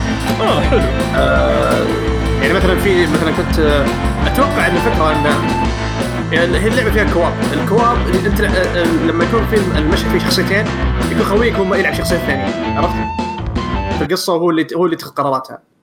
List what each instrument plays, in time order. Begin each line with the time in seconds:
Already playing: overdriven electric guitar A2 E3 A3 C4 E4, transistor combo organ E4 A4 C5
0.02 tambourine
0.10 picked electric bass A1, overdriven electric guitar C4 E4, tambourine
0.15 overdriven electric guitar A3
0.20 tambourine
0.26 picked electric bass A1, overdriven electric guitar A2 E3, lead electric guitar G5, snare, open hi-hat, tambourine
0.30 overdriven electric guitar A3 C4 E4
0.39 lead electric guitar E5
0.47 picked electric bass A1, overdriven electric guitar C4 E4, tambourine
0.51 overdriven electric guitar A3, lead electric guitar C5
0.64 picked electric bass A1, lead electric guitar G5, kick, open hi-hat
0.78 overdriven electric guitar E4, lead electric guitar E5, kick, tambourine
0.83 picked electric bass A1, overdriven electric guitar A3 C4
0.90 lead electric guitar C5
0.99 picked electric bass A1, overdriven electric guitar E3 A3 C4, snare, open hi-hat, tambourine
1.03 overdriven electric guitar E4, lead electric guitar G5
1.14 lead electric guitar E5, kick, tambourine
1.19 picked electric bass E1
1.27 lead electric guitar C5
1.35 picked electric bass A1, overdriven electric guitar A2 E3 A3, lead electric guitar G5, kick, open hi-hat, tambourine
1.39 overdriven electric guitar C4 E4
1.49 lead electric guitar E5
1.53 picked electric bass A1, overdriven electric guitar C4 E4, tambourine
1.58 overdriven electric guitar A3, lead electric guitar C5
1.62 tambourine
1.71 picked electric bass A1, overdriven electric guitar A2 E3 A3 C4, lead electric guitar A4, snare, open hi-hat, tambourine
1.75 overdriven electric guitar E4
1.88 picked electric bass A1, overdriven electric guitar C4 E4, tambourine
1.93 overdriven electric guitar A3
2.07 picked electric bass A1, kick, open hi-hat
2.25 picked electric bass A1, overdriven electric guitar C4 E4, kick, tambourine
2.30 overdriven electric guitar A3
2.43 picked electric bass E1, overdriven electric guitar E3 A3 C4, snare, open hi-hat, tambourine
2.47 overdriven electric guitar E4
2.54 tambourine
2.60 picked electric bass F1, overdriven electric guitar F3 A3 C4 F4, transistor combo organ F4 A4, kick, tambourine
2.66 transistor combo organ C5
2.76 overdriven electric guitar F3 A3 C4, open hi-hat, tambourine
2.81 picked electric bass F1, overdriven electric guitar F4
2.90 tambourine
2.96 picked electric bass F1, overdriven electric guitar C4 F4, tambourine
3.00 overdriven electric guitar A3
3.06 tambourine
3.12 overdriven electric guitar F3 A3 C4, snare, open hi-hat, tambourine
3.16 picked electric bass F1, overdriven electric guitar F4
3.31 overdriven electric guitar A3 C4 F4, tambourine
3.37 picked electric bass F1
3.50 picked electric bass F1, kick, open hi-hat
3.67 picked electric bass F1, overdriven electric guitar C4 F4, kick, tambourine
3.71 overdriven electric guitar A3
3.85 overdriven electric guitar F3 A3 C4, snare, open hi-hat, tambourine
3.90 picked electric bass F1, overdriven electric guitar F4
4.04 picked electric bass C2, kick, tambourine
4.21 picked electric bass G1, overdriven electric guitar G2 D3 G3 B3, transistor combo organ G4 B4 D5, kick, snare, tambourine
4.26 overdriven electric guitar D4, lead electric guitar G5
4.39 overdriven electric guitar B3 D4, lead electric guitar E5, snare, tambourine
4.43 picked electric bass G1, overdriven electric guitar G3
4.51 tambourine
4.57 picked electric bass G1, overdriven electric guitar G2 D3 G3 B3, tambourine
4.61 overdriven electric guitar D4, lead electric guitar G5
4.74 overdriven electric guitar B3 D4, lead electric guitar A5, snare
4.79 picked electric bass G1, overdriven electric guitar G3, tambourine
4.93 picked electric bass A1, overdriven electric guitar A2 E3 A3 C4, lead electric guitar G5, kick, snare
4.97 overdriven electric guitar E4, transistor combo organ A4 C5 E5, tambourine
5.06 tambourine
5.10 overdriven electric guitar C4 E4, lead electric guitar A5
5.14 picked electric bass A1, overdriven electric guitar A3, tambourine
5.24 lead electric guitar C6, tambourine
5.28 overdriven electric guitar E3 A3 C4, snare, tambourine
5.33 picked electric bass A1, overdriven electric guitar E4
5.43 lead electric guitar A5, snare
5.49 picked electric bass E1, tambourine
5.63 picked electric bass A1, overdriven electric guitar A2 E3 A3, kick, snare, crash
5.68 transistor combo organ A4 C5 E5
5.99 overdriven electric guitar B2 F#3 B3, snare, open hi-hat, tambourine
6.05 picked electric bass B1
6.18 picked electric bass A1, overdriven electric guitar A2 E3
6.35 picked electric bass C2, overdriven electric guitar C3 G3 C4, snare, open hi-hat
6.54 picked electric bass B1, overdriven electric guitar B2 F#3 B3, kick
6.71 picked electric bass A1, overdriven electric guitar A2 E3, snare, open hi-hat, tambourine
6.89 picked electric bass G1, overdriven electric guitar G2 D3 G3, kick
7.07 picked electric bass A1, overdriven electric guitar A2 E3 A3, kick, snare, open hi-hat
7.42 picked electric bass B1, overdriven electric guitar B2 F#3 B3, snare, open hi-hat, tambourine
7.61 picked electric bass A1, overdriven electric guitar A2 E3
7.78 picked electric bass C2, overdriven electric guitar C3 G3 C4, snare, open hi-hat
7.96 picked electric bass B1, overdriven electric guitar B2 F#3 B3, kick
8.13 picked electric bass A1, overdriven electric guitar A2 E3, snare, open hi-hat, tambourine
8.31 picked electric bass G1, overdriven electric guitar G2 D3 G3, kick
8.49 picked electric bass A1, overdriven electric guitar A2 E3 A3, transistor combo organ A4 C5 E5, kick, snare, open hi-hat
8.84 overdriven electric guitar B2 F#3 B3, snare, open hi-hat, tambourine
8.90 picked electric bass B1
9.04 picked electric bass A1, overdriven electric guitar A2 E3
9.21 picked electric bass C2, overdriven electric guitar C3 G3, snare, open hi-hat
9.25 overdriven electric guitar C4
9.38 picked electric bass B1, overdriven electric guitar B2, kick
9.43 overdriven electric guitar F#3 B3
9.56 picked electric bass A1, overdriven electric guitar A2 E3, snare, open hi-hat, tambourine
9.75 picked electric bass G1, overdriven electric guitar G2 D3 G3, kick
9.92 picked electric bass A1, overdriven electric guitar A2 E3 A3, kick, snare, open hi-hat
10.28 picked electric bass B1, overdriven electric guitar B2 F#3 B3, snare, open hi-hat, tambourine
10.48 picked electric bass A1, overdriven electric guitar A2 E3
10.65 picked electric bass C2, overdriven electric guitar C3 G3 C4, snare
10.83 picked electric bass B1, overdriven electric guitar B2 F#3 B3, kick
11.00 picked electric bass E2, overdriven electric guitar E3 B3 E4, snare, tambourine
11.18 picked electric bass B1, overdriven electric guitar B2 F#3 B3, snare
11.36 picked electric bass A1, overdriven electric guitar A2 E3, kick, snare, floor tom, crash
11.41 overdriven electric guitar A3
11.55 lead electric guitar E5, muted overdriven electric guitar stroke, floor tom
11.60 muted picked electric bass stroke
11.73 lead electric guitar G5, snare, floor tom
11.92 picked electric bass A1, overdriven electric guitar A2 E3, lead electric guitar E5, floor tom
12.01 kick
12.10 picked electric bass B1, overdriven electric guitar B2 F#3 B3, kick, snare, floor tom
12.28 picked electric bass G2, overdriven electric guitar G3 D4 G4, lead electric guitar G5, floor tom
12.47 picked electric bass E2, overdriven electric guitar E3 B3 E4, lead electric guitar E5, snare, floor tom
12.63 overdriven electric guitar A3 E4 A4, lead electric guitar A5, floor tom
12.68 picked electric bass A2
12.83 picked electric bass A1, overdriven electric guitar A2 E3 A3, kick, snare, floor tom
13.01 muted overdriven electric guitar stroke, muted picked electric bass stroke, floor tom
13.18 snare, floor tom
13.38 picked electric bass A1, overdriven electric guitar A2 E3, floor tom
13.46 kick
13.55 picked electric bass B1, overdriven electric guitar B2 F#3 B3, lead electric guitar C6, kick, snare, floor tom
13.73 picked electric bass G2, overdriven electric guitar G3 D4 G4, lead electric guitar A5, kick, floor tom
13.91 overdriven electric guitar E3 B3 E4, snare, floor tom
13.95 picked electric bass E2, lead electric guitar G5